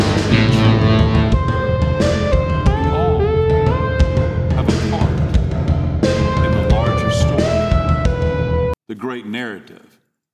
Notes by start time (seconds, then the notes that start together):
Already playing: G1 G2 E3 A3 C4 G4
0.00 snare
0.17 snare
0.31 A1 A2, high tom
0.49 high tom
0.65 mid tom
0.81 mid tom
0.99 floor tom
1.15 floor tom
1.32 F1 C5, kick, floor tom
1.48 mid tom
1.67 F1
1.82 floor tom
2.00 F1 D5, snare
2.32 F1 C5, kick, floor tom
2.50 floor tom
2.66 F1 A4, kick, floor tom
2.84 floor tom
3.01 F1
3.19 A4
3.34 F1
3.50 floor tom
3.66 C5, floor tom, mid tom
3.99 F1, kick, floor tom
4.17 floor tom, mid tom
4.36 F1
4.50 floor tom
4.68 F1, snare
5.01 F1, floor tom, mid tom
5.18 floor tom
5.34 F1, kick, floor tom
5.51 floor tom
5.68 F1, floor tom
6.03 F1 C5, snare
6.20 floor tom
6.37 F1, floor tom, mid tom
6.53 mid tom
6.70 E1 D5, kick, floor tom
6.86 mid tom
7.05 E1
7.20 floor tom
7.38 E1 E5, snare
7.71 E1, kick, floor tom
7.89 floor tom
8.05 E1 B4, kick, floor tom
8.22 floor tom
8.39 E1